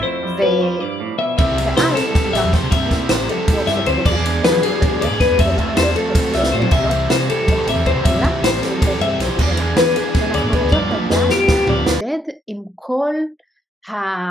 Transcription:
<<
  \new Staff \with { instrumentName = "Clean electric guitar" } { \time 7/8 \key c \major \tempo 4 = 157 c''4 b'8 c''8 d''4 e''8 | e''4 c''8 a'4 e''8 c''8 | e''4 c''8 a'4 e''8 c''8 | d''4 b'8 gis'4 d''8 b'8 |
e''4 c''8 a'4 e''8 c''8 | e''4 c''8 a'4 e''8 c''8 | e''4 c''8 a'4 e''8 c''8 | d''4 b'8 gis'4 d''8 b'8 |
d''4 b'8 g'4 d''8 b'8 | }
  \new Staff \with { instrumentName = "Overdriven electric guitar" } { \time 7/8 \key c \major r2. r8 | <c g c' e' g'>8 <c' e' g'>8 <c g c' e' g'>8 <c' e' g'>8 <g c' e' g'>8 <c g c' e' g'>8 <g c' e' g'>8 | <c g c' e' g'>8 <c' e' g'>8 <c g c' e' g'>8 <c' e' g'>8 <g c' e' g'>8 <c g c' e' g'>8 <g c' e' g'>8 | <e b d' gis'>8 <b d' gis'>8 <e b d' gis'>8 <b d' gis'>8 <e b d' gis'>8 <e b d' gis'>8 <e b d' gis'>8 |
<f a c' f'>8 <a c' f'>8 <f a c' f'>8 <a c' f'>8 <f a c' f'>8 <f a c' f'>8 <f a c' f'>8 | <c e g c' g'>8 <g c' g'>8 <c e g c' g'>8 <g c' g'>8 <e g c' g'>8 <c e g c' g'>8 <e g c' g'>8 | <c e g c' g'>8 <g c' g'>8 <c e g c' g'>8 <g c' g'>8 <e g c' g'>8 <c e g c' g'>8 <e g c' g'>8 | <e b d' gis'>8 <b d' gis'>8 <e b d' gis'>8 <b d' gis'>8 <e b d' gis'>8 <e b d' gis'>8 <e b d' gis'>8 |
<g, d f b f'>8 <f b f'>8 <g, d f b f'>8 <f b f'>8 <d f b f'>8 <g, d f b f'>8 <d f b f'>8 | }
  \new Staff \with { instrumentName = "Clean electric guitar" } { \clef bass \time 7/8 \key c \major << { e'8 g4 g2~ | g2.~ g8 | r2. r8 | r2. r8 |
r2. r8 | r2. r8 | r2. r8 | r2. r8 |
r2. r8 | } \\ { f,4 f4 g,8 a,8 b,8 | r2. r8 | r2. r8 | r2. r8 |
r2. r8 | r2. r8 | r2. r8 | r2. r8 |
r2. r8 | } >> }
  \new Staff \with { instrumentName = "Fingered electric bass" } { \clef bass \time 7/8 \key c \major r2. r8 | c,4 c8 r4 a,,16 e,8 c16 | g,8 r8 a,,8 r4 g,8 d,16 r16 | e,4 e8 r4 d,16 gis,8 e,16 |
f,8 r8 e,8 r4 c,8 a,16 r16 | c,4 c8 r4 a,,16 e,8 c16 | g,8 r8 a,,8 r4 g,8 b,,16 r16 | e,4 e8 r4 d,16 gis,8 d,16 |
g,8 r8 f,8 r4 d,8 d,16 r16 | }
  \new DrumStaff \with { instrumentName = "Drums" } \drummode { \time 7/8 r4 r4 r4. | <bd cymr>8 cymr8 <cymr sn>8 <cymr sn>8 <bd cymr sn>8 <cymr sn>8 <bd cymr sn>8 | <bd cymr>8 <bd cymr sn>8 <cymr sn>8 cymr8 <bd cymr>8 <cymr sn>8 cymr8 | <cymc bd>8 cymr8 <cymr sn>8 cymr8 <bd cymr>8 cymr8 <bd cymr sn>8 |
<bd cymr>8 <bd cymr>8 <cymr sn>8 cymr8 <bd cymr sn>8 <cymr sn>16 sn8 tomfh16 | <cymc bd>8 cymr8 <cymr sn>8 cymr8 <bd cymr>8 cymr8 <bd cymr>8 | <bd cymr>8 <bd cymr>8 <cymr sn>8 <cymr sn>8 <bd cymr>8 cymr8 <cymr sn>8 | <cymc bd>8 cymr8 <cymr sn>8 cymr8 <bd cymr sn>8 cymr8 <bd cymr>8 |
bd8 tommh8 sn8 sn8 <bd sn>8 tomfh8 sn8 | }
>>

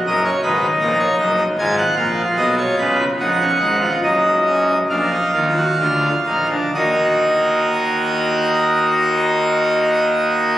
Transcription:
<<
  \new Staff \with { instrumentName = "Pipe organ" } { \time 4/4 \key ees \minor \tempo 4 = 68 << { ees''16 des''16 ces''8 bes'16 des''16 ees''8 aes''16 ges''16 f''8 ees''16 des''16 ces''8 | ges''4 ees''4 f''2 | <bes ees' ees''>1 | } \\ { bes'8 ees'4. f'2 | ees'16 des'16 ees'16 f'16 ees'8 des'8 d'16 ees'16 f'16 ges'16 f'8 ees'16 d'16 | ges'1 | } >> }
  \new Staff \with { instrumentName = "Pipe organ" } { \clef bass \time 4/4 \key ees \minor <ges,, ges,>8 <aes,, aes,>8 <bes,, bes,>8 <ges,, ges,>8 <aes,, aes,>8 <bes,, bes,>8 <ces, ces>8 <des, des>8 | <bes,, bes,>8 <aes,, aes,>8 <ges,, ges,>4 <bes,, bes,>8 <ees, ees>8 <d, d>8 <bes,, bes,>8 | <ees, ees>1 | }
>>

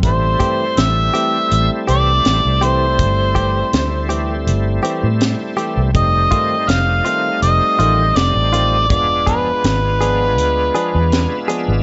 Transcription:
<<
  \new Staff \with { instrumentName = "Harmonica" } { \time 4/4 \key a \minor \tempo 4 = 81 c''4 e''4 e''8 d''4 c''8~ | c''4. r2 r8 | ees''4 f''4 ees''4 d''4 | d''8 b'2. r8 | }
  \new Staff \with { instrumentName = "Tonewheel organ" } { \time 4/4 \key a \minor r1 | r1 | r1 | r2. gis''16 e''8. | }
  \new Staff \with { instrumentName = "Tonewheel organ" } { \time 4/4 \key a \minor <g a c' e'>1~ | <g a c' e'>1 | <g a c' ees'>1 | <gis b d' f'>1 | }
  \new Staff \with { instrumentName = "Clean electric guitar" } { \time 4/4 \key a \minor r8 <e a c' g'>8 r8 <e a c' g'>8 r8 <e a c' g'>8 r8 <e a c' g'>8 | r8 <e a c' g'>8 r8 <e a c' g'>8 r8 <e a c' g'>8 r8 <e a c' g'>8 | r8 <ees a c' f'>8 r8 <ees a c' f'>8 r8 <ees a c' f'>8 r8 <ees a c' f'>8 | r8 <f b d' gis'>8 r8 <f b d' gis'>8 r8 <f b d' gis'>8 r8 <f b d' gis'>8 | }
  \new Staff \with { instrumentName = "Fingered electric bass" } { \clef bass \time 4/4 \key a \minor a,,8 r8 a,,8 r8 a,,16 r16 c,8 a,,16 c,8. | g,,4 d,4 g,,8 r16 a,8 r8 c,16 | f,,8 r8 f,,8 r8 f,,16 r16 a,,8 f,,16 a,,8. | e,,4 gis,,4 d,8 r16 e,8 r8 gis,,16 | }
  \new DrumStaff \with { instrumentName = "Drums" } \drummode { \time 4/4 <hh bd>8 <hh bd>8 <hh sn>8 hh8 hh8 hh8 <hh sn>8 hh8 | <hh bd>8 <hh bd>8 <hh sn>8 hh8 hh8 hh8 <hh sn>8 hh8 | <hh bd>8 <hh bd>8 <hh sn>8 hh8 hh8 hh8 <hh sn>8 hh8 | <hh bd>8 <hh bd>8 <hh sn>8 hh8 hh8 hh8 <hh sn>8 hh8 | }
>>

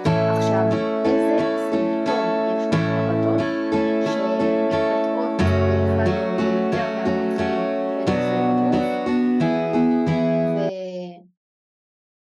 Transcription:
\new Staff \with { instrumentName = "Steel-string acoustic guitar" } { \time 4/4 \key a \major \tempo 4 = 90 <a, e a cis' e' a'>4 <a cis' e' a'>8 <a cis' e' a'>8 <a cis' e' a'>8 <a cis' e' a'>8 <a cis' e' a'>4 | <a, e a cis' e' a'>4 <a cis' e' a'>8 <a cis' e' a'>8 <a cis' e' a'>8 <a cis' e' a'>8 <a cis' e' a'>4 | <fis, cis fis a cis' fis'>4 <fis a cis' fis'>8 <fis a cis' fis'>8 <fis a cis' fis'>8 <fis a cis' fis'>8 <fis a cis' fis'>4 | <b, fis b d' fis'>4 <fis b d' fis'>8 <b d' fis'>8 <e b e' gis'>8 <b e' gis'>8 <e b e' gis'>4 | }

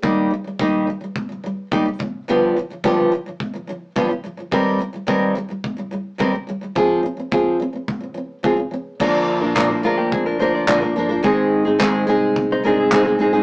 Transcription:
<<
  \new Staff \with { instrumentName = "Clean electric guitar" } { \time 4/4 \key bes \mixolydian \tempo 4 = 107 r1 | r1 | r1 | r1 |
r4. <aes f'>16 <bes g'>16 <c' aes'>16 <d' bes'>16 c''16 <f' d''>4~ <f' d''>16 | r2 r16 <ees' c''>16 <d' bes'>16 <c' aes'>4~ <c' aes'>16 | }
  \new Staff \with { instrumentName = "Nylon-string guitar" } { \clef bass \time 4/4 \key bes \mixolydian <ees g bes ees' g'>8 <ees g>16 <ees g>16 <ees g bes ees' g'>8 <ees g>16 <ees g>8 <ees g>16 <ees g>8 <ees g bes ees' g'>16 <ees g>16 <g, d f>8 | <g, d f b f' g'>8 <g, d f>16 <g, d f>16 <g, d f b f' g'>8 <g, d>16 <g, d f>8 <g, d f>16 <g, d f>8 <g, d f b f' g'>16 <g, d f>16 <g, d f>16 <g, d f>16 | <g, ees g c' g' bes'>8 <g, ees>16 <g, ees g>16 <g, ees g c' g' bes'>8 <g, ees g>16 <g, ees g>8 <g, ees g>16 <g, ees g>8 <g, ees g c' g' bes'>16 <g, ees g>16 <g, ees g>16 <g, ees g>16 | <f c' f' aes'>8 <f c'>16 <f c'>16 <f c' f' aes'>8 <f c'>16 <f c'>8 <f c'>16 <f c'>8 <f c' f' aes'>16 <f c'>16 <f c'>8 |
<bes, d f bes d' bes'>8. <f bes d' bes'>16 <bes, d f bes d' bes'>16 <f bes d' bes'>16 <f bes d' bes'>4 <f bes d' bes'>8 <bes, d f bes d' bes'>16 <f bes d' bes'>16 <f bes d' bes'>16 <f bes d' bes'>16 | <aes, ees aes c' ees' aes'>8. <aes c' ees' aes'>16 <aes, ees aes c' ees' aes'>8 <aes c' ees' aes'>4 <aes c' ees' aes'>8 <aes, ees aes c' ees' aes'>16 <aes c' ees' aes'>16 <aes c' ees' aes'>16 <aes c' ees' aes'>16 | }
  \new Staff \with { instrumentName = "Fingered electric bass" } { \clef bass \time 4/4 \key bes \mixolydian r1 | r1 | r1 | r1 |
bes,,4. d,4 d,4 g,,8 | aes,,4. c,4 c,4 bes,,8 | }
  \new DrumStaff \with { instrumentName = "Drums" } \drummode { \time 4/4 bd4 bd4 bd4 bd8 bd8 | r4 bd4 bd4 bd4 | bd4 bd4 bd4 bd4 | bd4 bd4 bd4 bd4 |
<cymc bd>4 <hc bd>4 bd4 <hc bd>4 | bd4 <hc bd>4 bd4 <hc bd>4 | }
>>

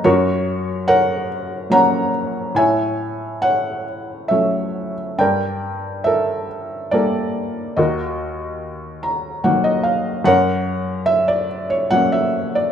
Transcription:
<<
  \new Staff \with { instrumentName = "Felt piano" } { \time 3/4 \key fis \minor \tempo 4 = 71 << { cis''4 fis''4 ais''4 | gis''4 fis''4 e''8. r16 | g''4 e''4 d''4 | dis''4. ais''8 fis''16 dis''16 eis''8 |
fis''4 e''16 d''8 cis''16 fis''16 e''8 d''16 | } \\ { <fis' ais'>4 <ais' cis''>4 <cis'' fis''>4 | <cis'' e''>4 cis''4 cis''4 | <bes' d''>4 <a' bes'>4 <a' bes'>4 | <fis' ais'>4. r4. |
<ais' cis''>4. r4. | } >> }
  \new Staff \with { instrumentName = "Felt piano" } { \clef bass \time 3/4 \key fis \minor fis,2 <fis ais cis'>4 | a,2 <fis a cis'>4 | g,2 <g bes>4 | dis,2 <dis fis ais>4 |
fis,2 <fis ais cis'>4 | }
>>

